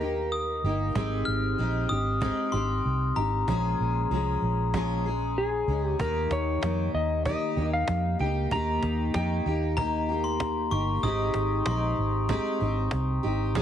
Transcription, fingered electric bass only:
Already playing: D#2
0.64 G1
0.95 G#1
1.27 G#1
1.59 A#1
1.90 G#1
2.53 G#1
2.85 C2
3.16 G#1
3.48 A#1
3.80 A#1
4.10 C2
4.42 A#1
5.67 C#2
5.99 D#2
6.30 D#2
6.62 F2
6.94 D#2
7.57 D#2
7.88 F2
8.20 C#2
8.51 D#2
8.83 D#2
9.15 F2
9.46 D#2
10.72 G1
11.03 G#1
11.34 G#1
11.66 A#1
11.98 G#1
12.61 G#1
12.93 C2
13.24 G#1
13.55 A#1

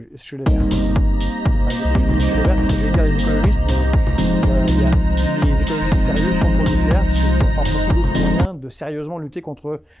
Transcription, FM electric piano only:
0.46 G3 A#3 C4 D#4
1.95 G3 A#3 C4 D#4
2.44 G3 A#3 C4 D#4
4.18 F3 G#3 C4 D#4
4.43 F3 G#3 C4 D#4
5.92 F3 G#3 C4 D#4
6.41 F3 G#3 C4 D#4
8.15 F3 G#3 C4 D#4
8.39 F#3 A#3 C#4 D#4

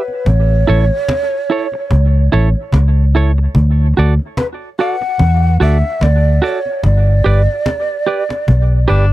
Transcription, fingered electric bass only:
0.27 A1
0.69 A1
1.92 C#2
2.34 A1
2.73 C#2
3.56 D2
3.98 D2
5.20 E2
5.61 D2
6.02 D2
6.85 G1
7.26 G1
8.49 B1
8.90 G1

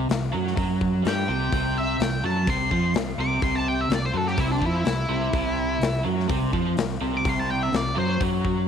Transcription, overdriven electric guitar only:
0.09 C3
0.33 F#3
0.56 F#3
1.04 G3
1.28 C3
1.53 C3
2.01 C3
2.24 F#3
2.48 C3
2.71 F3
2.95 C3
3.19 C3
3.42 C3
3.91 C3
4.14 F#3
4.38 C3
4.62 F3
4.86 C3
5.09 C3
5.34 C3
5.81 C3
6.05 F#3
6.30 C3
6.54 F3
6.79 C3
7.02 C3
7.25 C3
7.73 C3
7.96 F#3
8.21 F#3

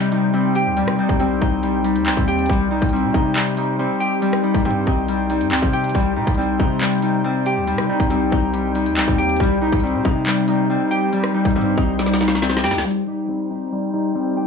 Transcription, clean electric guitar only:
Already playing: G3 D#4
0.12 G3
0.34 G3
0.56 G5
0.77 G3
0.99 G3
1.19 G3
1.41 D#4
1.63 G3
1.84 G3
2.07 G3
2.28 G5
2.49 G3
2.71 G3
2.93 G3
3.14 D#4
3.36 G3
3.58 G3
3.79 G3
4.00 G5
4.22 G3
4.44 G3
4.65 G3
4.87 D#4
5.09 G3
5.30 G3
5.51 G3
5.73 G5
5.94 G3
6.16 G3
6.38 G3
6.60 D#4
6.82 G3
7.03 G3
7.24 G3
7.46 G5
7.68 G3
7.89 G3
8.10 G3
8.32 D#4
8.53 G3
8.75 G3
8.97 G3
9.18 G5
9.40 G3
9.62 G3
9.84 G3
10.05 D#4
10.26 G3
10.49 G3
10.70 G3
10.91 G5
11.13 G3
11.34 G3
11.56 G3
11.77 D#4
12.00 G3
12.21 G3
12.42 G3
12.64 G5
12.85 G3
13.07 G3
13.28 G3
13.51 D#4
13.73 G3
13.93 G3
14.15 G3
14.37 G5

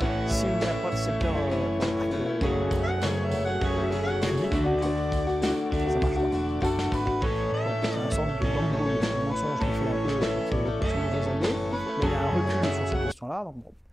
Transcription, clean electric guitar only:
0.00 A2 E3 A3 C#4 E4
1.19 A2 E3 A3 C#4 E4
2.41 F#2 C#3 F#3 A3 C#4 G#4
3.61 F#2 C#3 F#3 A3 C#4 G#4
4.51 D3 A3 D4 F#4
5.71 D3 A3 D4 F#4
7.20 A2 E3 A3 C#4 A4
8.41 A2 E3 A3 C#4 A4
9.59 A2 E3 A3 C#4 A4
10.81 A2 E3 A3 C#4 A4
12.01 F#2 C#3 F#3 A3 C#4 G#4

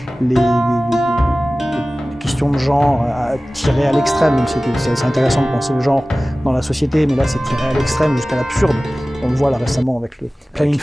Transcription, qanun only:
Already playing: D4
0.36 F4
0.92 F4
1.60 D#4
1.72 D4
3.66 D#4
3.93 F4
4.06 G4
4.20 A4
4.38 A#4
4.51 A4
4.63 A#4
4.75 C5
4.85 A#4
4.97 A4
5.16 G4
5.25 F4
5.32 D4
7.09 D5
7.24 C5
7.50 D5
7.58 D#5
7.70 D5
7.80 C5
7.91 A#4
8.03 C5
8.17 A#4
8.29 C5
8.67 A4 A#4
8.85 A4
8.92 A4
8.98 A4
9.07 A4
9.15 A4
9.23 A4
9.29 A4
9.37 A4
9.44 A4
9.54 A4
9.59 A4
9.67 A4
9.74 A4

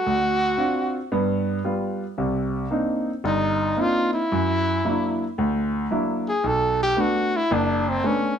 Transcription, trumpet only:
Already playing: F#4
3.27 D#4
3.81 F4
4.14 E4
6.29 G#4
6.48 A4
6.83 G4
7.01 F#4
7.37 E4
7.54 D4
7.89 C4
8.07 C#4

